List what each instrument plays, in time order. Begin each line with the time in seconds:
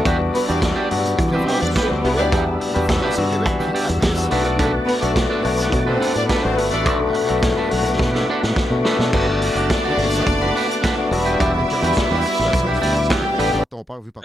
Already playing: tonewheel organ B4 D6
0.05 fingered electric bass E2, tine electric piano G3 B3 D4 F#4, clean electric guitar D4 G4 B4, tonewheel organ D5 E5, kick, closed hi-hat
0.19 muted clean electric guitar stroke
0.34 string section B3 B4, muted clean electric guitar stroke, open hi-hat
0.47 fingered electric bass E2, tine electric piano G3 B3 D4 F#4, string section D4 D5, clean electric guitar D4 G4 D5, closed hi-hat
0.62 muted clean electric guitar stroke, kick, snare, closed hi-hat
0.76 clean electric guitar D4 G4 D5
0.91 fingered electric bass G2, tine electric piano F#3 B3 D4 F#4, muted clean electric guitar stroke, open hi-hat
0.98 tine electric piano G3
1.05 muted clean electric guitar stroke, closed hi-hat
1.19 fingered electric bass E3, muted clean electric guitar stroke, kick, closed hi-hat
1.32 string section C4 C5, clean electric guitar D4 G4 B4
1.47 clean electric guitar D4 G4 B4, open hi-hat
1.60 fingered electric bass E2, string section D4 D5, muted clean electric guitar stroke, closed hi-hat
1.74 string section B3 B4, clean electric guitar D4 G4 B4, kick, snare, closed hi-hat
1.88 fingered electric bass D2, tine electric piano G3 B3 D4 F#4, string section C4 C5, muted clean electric guitar stroke
2.02 fingered electric bass C2, tine electric piano G3 B3 D4 E4, string section B3 B4, muted clean electric guitar stroke, open hi-hat
2.16 fingered electric bass D2, string section D4 D5, clean electric guitar D4 G4 B4, closed hi-hat
2.32 fingered electric bass E2, tine electric piano G3 B3 D4 G4, clean electric guitar D4 G4 D5, tonewheel organ E6, kick, closed hi-hat
2.47 muted clean electric guitar stroke
2.60 muted clean electric guitar stroke, open hi-hat
2.74 fingered electric bass E2, tine electric piano G3 B3 D4 F#4, clean electric guitar D4 G4 B4, closed hi-hat
2.88 muted clean electric guitar stroke, kick, snare, closed hi-hat
3.02 clean electric guitar D4 G4 B4
3.16 fingered electric bass G2, tine electric piano G3 B3 D4 F#4, muted clean electric guitar stroke, open hi-hat
3.31 muted clean electric guitar stroke, closed hi-hat
3.44 fingered electric bass E3, muted clean electric guitar stroke, kick, closed hi-hat
3.59 clean electric guitar D4 G4 B4
3.74 clean electric guitar D4 G4 D5, open hi-hat
3.88 fingered electric bass E2, muted clean electric guitar stroke, closed hi-hat
4.01 fingered electric bass E2, muted clean electric guitar stroke, kick, snare, closed hi-hat
4.17 tine electric piano G3 B3 D4 F#4, muted clean electric guitar stroke
4.31 fingered electric bass B1, tine electric piano A3 B3 D4 F#4, clean electric guitar D4 A4 B4, tonewheel organ F#5 A5 D6, open hi-hat
4.44 clean electric guitar D4 A4 D5, closed hi-hat
4.59 clean electric guitar D4 A4 B4, kick, closed hi-hat
4.74 muted clean electric guitar stroke
4.85 string section B3 B4, muted clean electric guitar stroke, open hi-hat
5.00 fingered electric bass B1, tine electric piano A3 B3 D4 F#4, string section D4 D5, clean electric guitar D4 A4 D5, closed hi-hat
5.15 muted clean electric guitar stroke, kick, snare, closed hi-hat
5.30 clean electric guitar D4 A4 D5
5.44 fingered electric bass B1, tine electric piano A3 B3 D4 F#4, muted clean electric guitar stroke, open hi-hat
5.57 muted clean electric guitar stroke, snare, closed hi-hat
5.72 fingered electric bass B2, muted clean electric guitar stroke, kick, closed hi-hat
5.87 string section C4 C5, clean electric guitar D4 A4 B4
6.00 clean electric guitar D4 A4 B4, open hi-hat
6.15 fingered electric bass A2, string section D4 D5, muted clean electric guitar stroke, closed hi-hat
6.28 string section B3 B4, clean electric guitar D4 A4 B4, kick, snare, closed hi-hat
6.43 fingered electric bass A1, tine electric piano A3 B3 D4 F#4, string section C4 C5, muted clean electric guitar stroke
6.57 fingered electric bass G1, tine electric piano A3 B3 D4 A4, string section B3 B4, tonewheel organ B5, muted clean electric guitar stroke, open hi-hat
6.71 fingered electric bass A1, string section D4 D5, clean electric guitar D4 A4 B4, closed hi-hat
6.85 fingered electric bass B1, tine electric piano A3 B3 D4 F#4, clean electric guitar D4 A4 D5, kick, closed hi-hat
7.01 muted clean electric guitar stroke
7.14 muted clean electric guitar stroke, open hi-hat
7.27 fingered electric bass B1, tine electric piano A3 B3 D4 F#4, clean electric guitar D4 A4 B4, closed hi-hat
7.42 muted clean electric guitar stroke, kick, snare, closed hi-hat
7.57 clean electric guitar D4 A4 B4
7.71 fingered electric bass B1, tine electric piano A3 B3 D4 E4, muted clean electric guitar stroke, open hi-hat
7.79 tine electric piano F#4
7.86 muted clean electric guitar stroke, closed hi-hat
7.99 fingered electric bass B2, muted clean electric guitar stroke, kick, snare
8.14 clean electric guitar D4 A4 B4, snare
8.30 clean electric guitar D4 A4 D5
8.43 fingered electric bass A2, muted clean electric guitar stroke, snare
8.56 muted clean electric guitar stroke, kick, snare
8.70 fingered electric bass B2, tine electric piano A3 B3 D4 F#4, muted clean electric guitar stroke
8.84 tine electric piano A3 B3 D4 F#4, clean electric guitar D4 A4 B4, snare
8.99 fingered electric bass B2, clean electric guitar D4 A4 D5, snare
9.13 fingered electric bass G1, tine electric piano A3 B3 D4 F#4, string section D4 D5, clean electric guitar D4 F#4 B4, tonewheel organ B4 D5 F#5 D6, kick, crash
9.29 muted clean electric guitar stroke
9.42 muted clean electric guitar stroke, open hi-hat
9.55 fingered electric bass F#1, clean electric guitar D4 F#4 D5, closed hi-hat
9.70 muted clean electric guitar stroke, kick, snare, closed hi-hat
9.85 clean electric guitar D4 F#4 D5
9.97 fingered electric bass G1, tine electric piano A3 A#3 D4 F#4, open hi-hat
10.05 tine electric piano B3
10.13 muted clean electric guitar stroke, snare, closed hi-hat
10.27 fingered electric bass F#1, muted clean electric guitar stroke, kick, closed hi-hat
10.41 clean electric guitar D4 F#4 B4
10.55 clean electric guitar D4 F#4 B4, open hi-hat
10.69 muted clean electric guitar stroke, closed hi-hat
10.82 clean electric guitar D4 F#4 B4, kick, snare, closed hi-hat
10.97 tine electric piano A3 B3 D4 F#4, muted clean electric guitar stroke
11.11 fingered electric bass E1, tine electric piano F#3 B3 D4 F#4, string section E4 E5, tonewheel organ E5 D6, muted clean electric guitar stroke, open hi-hat
11.18 tine electric piano G3
11.25 clean electric guitar D4 G4 B4, closed hi-hat
11.40 fingered electric bass E1, clean electric guitar D4 G4 D5, kick, closed hi-hat
11.54 muted clean electric guitar stroke
11.68 muted clean electric guitar stroke, open hi-hat
11.82 fingered electric bass E2, tine electric piano G3 B3 D4 F#4, clean electric guitar D4 G4 B4, closed hi-hat
11.96 muted clean electric guitar stroke, kick, snare, closed hi-hat
12.11 fingered electric bass E2, clean electric guitar D4 G4 B4
12.25 muted clean electric guitar stroke, open hi-hat
12.39 fingered electric bass A1, muted clean electric guitar stroke, snare, closed hi-hat
12.53 fingered electric bass B1, muted clean electric guitar stroke, kick, closed hi-hat
12.67 clean electric guitar D4 G4 B4
12.81 fingered electric bass D2, clean electric guitar D4 G4 D5, open hi-hat
12.95 muted clean electric guitar stroke, closed hi-hat
13.10 fingered electric bass E2, string section G4 G5, muted clean electric guitar stroke, kick, snare, closed hi-hat
13.24 muted clean electric guitar stroke
13.38 fingered electric bass A1, tine electric piano G3 B3 D4 A4, clean electric guitar D4 G4 B4, open hi-hat
13.53 fingered electric bass A1, clean electric guitar D4 G4 D5, closed hi-hat